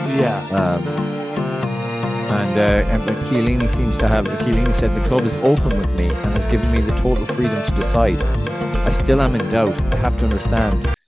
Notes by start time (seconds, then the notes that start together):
Already playing: D3 A3 A#3 D4 F4 A#4 A5
0.06 A3
0.18 D3 A3 A#3 F4
0.57 D3 G3 A#3 F4 G5
0.85 D3
0.97 D3 G3 A#3 F4
1.36 C3 D3 G3 A#3 F4
1.62 A#2 C3 G3 A#3 F4 C5 A#5
2.03 C3 G3 A#3 F4
2.29 C3 G3 A#3 F4
2.43 F3
2.68 F1 D3 F3 A3 C4 F4 D5 A5, kick, shaker
2.81 high conga, shaker
2.94 D3 C5, high conga, shaker
3.08 D3 A3 C4 F4 C5, cross-stick, shaker
3.21 low conga, shaker
3.34 D5, shaker
3.46 G1 C3 D3 A3 C4 F4, kick, open hi-hat, low conga, shaker
3.60 D3 D5, cross-stick, shaker
3.73 A#1 D3 A3 A#3 D4 F4 A#4, kick, shaker
3.87 high conga, shaker
4.00 A1 F3 C5, cross-stick, shaker
4.13 D3 F3 A3 A#3 F4, mid tom, high conga, shaker
4.25 A3, cross-stick, shaker
4.39 D3 A3 A#3 F4 A#4, high conga, shaker
4.52 F1 F3 A4, open hi-hat, high conga, low conga, shaker
4.66 cross-stick, shaker
4.78 G1 D3 G3 A#3 F4 C5 G5, kick, shaker
4.92 high conga, shaker
5.05 D3 A#4, high conga, shaker
5.18 D3 G3 A#3 F4, cross-stick, shaker
5.31 low conga, shaker
5.45 D5, shaker
5.57 F1 C3 D3 G3 A#3 F4, kick, open hi-hat, low conga, shaker
5.71 D3 D5, cross-stick, shaker
5.83 C2 C3 D3 G3 A#3 F4 C5 A#5, kick, shaker
5.97 C5, high conga, shaker
6.10 F3 A#4, cross-stick, shaker
6.23 A1 C3 F3 G3 A#3 F4, mid tom, high conga, shaker
6.36 A#1 A3, kick, cross-stick, shaker
6.50 C3 G3 A#3 F4 A4, high conga, shaker
6.63 C2, open hi-hat, high conga, low conga, shaker
6.76 G4, cross-stick, shaker
6.89 F1 D3 F3 A3 C4 F4 D5 A5, kick, shaker
7.02 high conga, shaker
7.15 C5, high conga, shaker
7.29 D3 A3 C4 F4 C5, cross-stick, shaker
7.42 A3, low conga, shaker
7.55 D5, shaker
7.67 G1 D3 F3 A3 C4 F4, kick, open hi-hat, low conga, shaker
7.81 D5, cross-stick, shaker
7.94 A#1 D3 A3 A#3 D4 F4 A#4, kick, shaker
8.08 high conga, shaker
8.21 A1 C3 C5, cross-stick, shaker
8.34 D3 A3 A#3 F4, mid tom, high conga, shaker
8.46 F3, cross-stick, shaker
8.60 D3 A3 A#3 F4 A#4, high conga, shaker
8.73 F1 F3 A4, open hi-hat, high conga, low conga, shaker
8.87 cross-stick, shaker
8.99 G1 D3 G3 A#3 F4 C5 G5, kick, shaker
9.13 high conga, shaker
9.26 D3 A#4, high conga, shaker
9.39 D3 G3 A#3 F4, cross-stick, shaker
9.52 low conga, shaker
9.66 D5, high conga, shaker
9.78 F1 C3 D3 G3 A#3 F4, kick, low conga, shaker
9.92 C5, cross-stick, mid tom, shaker
10.05 C2 A#2 C3 G3 A#3 F4 C5 A#5, kick, shaker
10.19 A#4, high conga, shaker
10.31 C5, cross-stick, shaker
10.45 A1 C3 G3 A#3 F4, mid tom, high conga, shaker
10.57 A#1 C3 A#3 G4, kick, cross-stick, shaker
10.71 C3 G3 A#3 F4 A#4, high conga, shaker
10.84 C2 C3 A#3 G4, cross-stick, open hi-hat, high conga, low conga, shaker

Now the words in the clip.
Yeah. Um, and uh, and but Chiellini seems to have Chiellini said the club is open with me and has given me the total freedom to decide. I still am in doubt. I have to understand